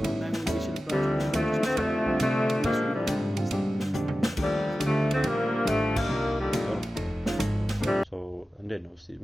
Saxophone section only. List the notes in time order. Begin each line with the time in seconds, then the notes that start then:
0.91 C3 D3 F3 G3
1.35 C3 D3 F3 A3
1.65 D3 F3 A3 C4
1.78 C3 D3 F3 A3
2.22 C3 D3 F3 A3
2.65 D3 F3 G#3 A#3
2.94 C3 D3 F3 G3
4.42 A#2 D3 F3 G3
4.86 D3 F3 G3 A3
5.14 D3 F3 A3 C4
5.27 D3 F3 G3 A#3
5.69 D3 F3 G3 A3
5.98 D3 D#3 G3 A#3
6.40 A#2 D3 D#3 G3
7.86 C3 D3 F3 G3